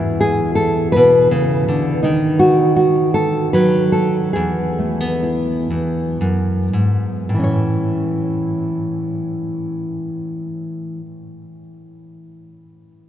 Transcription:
0, 0, Header, 1, 2, 480
1, 0, Start_track
1, 0, Key_signature, 3, "major"
1, 0, Tempo, 728155
1, 1343, Time_signature, 6, 3, 24, 8
1, 1343, Tempo, 750000
1, 2303, Tempo, 808625
1, 2783, Tempo, 878477
1, 3263, Tempo, 977199
1, 3743, Tempo, 1092896
1, 4223, Tempo, 1145038
1, 6649, End_track
2, 0, Start_track
2, 0, Title_t, "Nylon-string guitar"
2, 0, Program_c, 0, 24
2, 0, Note_on_c, 0, 40, 66
2, 0, Note_on_c, 0, 52, 45
2, 0, Note_on_c, 0, 64, 76
2, 135, Note_on_c, 0, 68, 84
2, 362, Note_off_c, 0, 68, 0
2, 365, Note_on_c, 0, 69, 84
2, 605, Note_off_c, 0, 69, 0
2, 608, Note_on_c, 0, 71, 99
2, 616, Note_off_c, 0, 64, 0
2, 635, Note_on_c, 0, 47, 61
2, 863, Note_off_c, 0, 47, 0
2, 865, Note_on_c, 0, 49, 62
2, 1104, Note_off_c, 0, 49, 0
2, 1111, Note_on_c, 0, 50, 55
2, 1335, Note_off_c, 0, 71, 0
2, 1336, Note_on_c, 0, 63, 89
2, 1344, Note_off_c, 0, 50, 0
2, 1345, Note_off_c, 0, 52, 0
2, 1346, Note_off_c, 0, 40, 0
2, 1347, Note_on_c, 0, 51, 64
2, 1571, Note_on_c, 0, 66, 84
2, 1800, Note_off_c, 0, 66, 0
2, 1807, Note_on_c, 0, 66, 76
2, 2047, Note_off_c, 0, 66, 0
2, 2049, Note_on_c, 0, 69, 88
2, 2053, Note_off_c, 0, 63, 0
2, 2297, Note_off_c, 0, 69, 0
2, 2300, Note_on_c, 0, 71, 87
2, 2306, Note_on_c, 0, 54, 58
2, 2529, Note_off_c, 0, 71, 0
2, 2531, Note_on_c, 0, 69, 72
2, 2755, Note_off_c, 0, 51, 0
2, 2755, Note_off_c, 0, 54, 0
2, 2772, Note_off_c, 0, 69, 0
2, 2774, Note_on_c, 0, 68, 78
2, 2789, Note_on_c, 0, 40, 67
2, 3024, Note_on_c, 0, 57, 42
2, 3143, Note_off_c, 0, 57, 0
2, 3143, Note_on_c, 0, 59, 33
2, 3265, Note_on_c, 0, 64, 42
2, 3493, Note_off_c, 0, 40, 0
2, 3499, Note_on_c, 0, 40, 52
2, 3744, Note_off_c, 0, 40, 0
2, 3746, Note_on_c, 0, 42, 55
2, 3975, Note_off_c, 0, 42, 0
2, 3977, Note_on_c, 0, 44, 49
2, 4194, Note_off_c, 0, 64, 0
2, 4220, Note_off_c, 0, 44, 0
2, 4220, Note_off_c, 0, 68, 0
2, 4222, Note_on_c, 0, 45, 53
2, 4225, Note_off_c, 0, 59, 0
2, 4243, Note_on_c, 0, 52, 50
2, 4263, Note_on_c, 0, 61, 48
2, 4282, Note_on_c, 0, 73, 69
2, 5755, Note_off_c, 0, 45, 0
2, 5777, Note_off_c, 0, 52, 0
2, 5797, Note_off_c, 0, 61, 0
2, 5799, Note_off_c, 0, 73, 0
2, 6649, End_track
0, 0, End_of_file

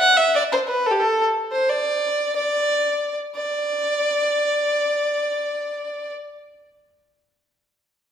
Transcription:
0, 0, Header, 1, 2, 480
1, 0, Start_track
1, 0, Tempo, 333890
1, 489, Time_signature, 6, 3, 24, 8
1, 11665, End_track
2, 0, Start_track
2, 0, Title_t, "Fiddle"
2, 0, Program_c, 0, 110
2, 0, Note_on_c, 0, 78, 98
2, 241, Note_on_c, 0, 76, 95
2, 263, Note_off_c, 0, 78, 0
2, 486, Note_off_c, 0, 76, 0
2, 509, Note_on_c, 0, 74, 101
2, 613, Note_off_c, 0, 74, 0
2, 749, Note_on_c, 0, 72, 89
2, 853, Note_off_c, 0, 72, 0
2, 970, Note_on_c, 0, 71, 84
2, 1242, Note_on_c, 0, 69, 93
2, 1263, Note_off_c, 0, 71, 0
2, 1311, Note_on_c, 0, 67, 74
2, 1333, Note_off_c, 0, 69, 0
2, 1432, Note_on_c, 0, 69, 94
2, 1454, Note_off_c, 0, 67, 0
2, 1773, Note_off_c, 0, 69, 0
2, 2186, Note_on_c, 0, 72, 87
2, 2427, Note_on_c, 0, 74, 88
2, 2449, Note_off_c, 0, 72, 0
2, 3375, Note_off_c, 0, 74, 0
2, 3384, Note_on_c, 0, 74, 89
2, 4526, Note_off_c, 0, 74, 0
2, 4813, Note_on_c, 0, 74, 94
2, 8787, Note_off_c, 0, 74, 0
2, 11665, End_track
0, 0, End_of_file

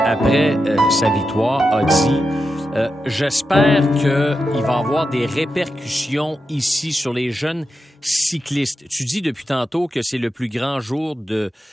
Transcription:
0, 0, Header, 1, 2, 480
1, 0, Start_track
1, 0, Key_signature, 2, "major"
1, 0, Tempo, 835655
1, 117, Time_signature, 4, 2, 24, 8
1, 5645, End_track
2, 0, Start_track
2, 0, Title_t, "Upright piano"
2, 0, Program_c, 0, 0
2, 0, Control_c, 0, 64, 127
2, 0, Note_on_c, 0, 41, 53
2, 0, Note_on_c, 0, 51, 44
2, 0, Note_on_c, 0, 57, 46
2, 0, Note_on_c, 0, 65, 59
2, 0, Note_on_c, 0, 69, 57
2, 0, Note_on_c, 0, 72, 67
2, 0, Note_on_c, 0, 73, 57
2, 0, Note_on_c, 0, 75, 62
2, 0, Note_on_c, 0, 76, 65
2, 0, Note_on_c, 0, 77, 85
2, 0, Note_on_c, 0, 78, 73
2, 0, Note_on_c, 0, 79, 94
2, 0, Note_on_c, 0, 81, 86
2, 104, Note_off_c, 0, 69, 0
2, 105, Note_off_c, 0, 72, 0
2, 105, Note_off_c, 0, 75, 0
2, 107, Note_off_c, 0, 41, 0
2, 114, Note_on_c, 0, 45, 60
2, 118, Note_off_c, 0, 51, 0
2, 123, Control_c, 0, 64, 0
2, 123, Note_on_c, 0, 52, 47
2, 125, Note_off_c, 0, 77, 0
2, 125, Note_off_c, 0, 79, 0
2, 128, Note_off_c, 0, 57, 0
2, 128, Note_off_c, 0, 78, 0
2, 131, Note_on_c, 0, 55, 48
2, 139, Note_off_c, 0, 65, 0
2, 143, Note_on_c, 0, 61, 64
2, 236, Control_c, 0, 64, 127
2, 447, Note_on_c, 0, 83, 94
2, 461, Note_off_c, 0, 81, 0
2, 602, Note_on_c, 0, 81, 86
2, 605, Note_off_c, 0, 83, 0
2, 900, Note_off_c, 0, 81, 0
2, 908, Note_off_c, 0, 76, 0
2, 909, Note_off_c, 0, 73, 0
2, 917, Note_on_c, 0, 78, 88
2, 1049, Note_on_c, 0, 39, 44
2, 1070, Note_on_c, 0, 51, 46
2, 1075, Note_off_c, 0, 45, 0
2, 1079, Note_on_c, 0, 79, 78
2, 1080, Note_off_c, 0, 52, 0
2, 1080, Note_off_c, 0, 78, 0
2, 1083, Note_off_c, 0, 55, 0
2, 1086, Control_c, 0, 64, 0
2, 1086, Note_on_c, 0, 70, 60
2, 1087, Note_on_c, 0, 73, 56
2, 1090, Note_off_c, 0, 61, 0
2, 1091, Note_on_c, 0, 55, 46
2, 1111, Note_on_c, 0, 61, 53
2, 1196, Control_c, 0, 64, 127
2, 1858, Note_off_c, 0, 79, 0
2, 2018, Note_off_c, 0, 70, 0
2, 2019, Note_off_c, 0, 73, 0
2, 2023, Note_off_c, 0, 39, 0
2, 2031, Note_on_c, 0, 38, 58
2, 2033, Note_off_c, 0, 51, 0
2, 2037, Note_on_c, 0, 50, 60
2, 2042, Note_on_c, 0, 54, 51
2, 2043, Control_c, 0, 64, 0
2, 2044, Note_off_c, 0, 55, 0
2, 2046, Note_on_c, 0, 74, 78
2, 2048, Note_on_c, 0, 49, 70
2, 2053, Note_off_c, 0, 61, 0
2, 2137, Control_c, 0, 64, 127
2, 2520, Note_on_c, 0, 64, 47
2, 2563, Note_on_c, 0, 69, 41
2, 2612, Note_on_c, 0, 73, 43
2, 2666, Note_on_c, 0, 76, 36
2, 2722, Note_on_c, 0, 81, 37
2, 2784, Note_on_c, 0, 85, 33
2, 2851, Note_on_c, 0, 88, 34
2, 4364, Note_off_c, 0, 74, 0
2, 4372, Note_off_c, 0, 38, 0
2, 4378, Note_off_c, 0, 50, 0
2, 4383, Note_off_c, 0, 54, 0
2, 4389, Note_off_c, 0, 49, 0
2, 4795, Note_off_c, 0, 64, 0
2, 4817, Note_off_c, 0, 69, 0
2, 4841, Note_off_c, 0, 73, 0
2, 4868, Note_off_c, 0, 76, 0
2, 4896, Note_off_c, 0, 81, 0
2, 4927, Note_off_c, 0, 85, 0
2, 4961, Note_off_c, 0, 88, 0
2, 5397, Control_c, 0, 64, 0
2, 5645, End_track
0, 0, End_of_file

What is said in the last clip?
après euh, sa victoire, a dit euh, J'espère qu'il va avoir des répercussions ici sur les jeunes cyclistes. Tu dis depuis tantôt que c'est le plus grand jour de-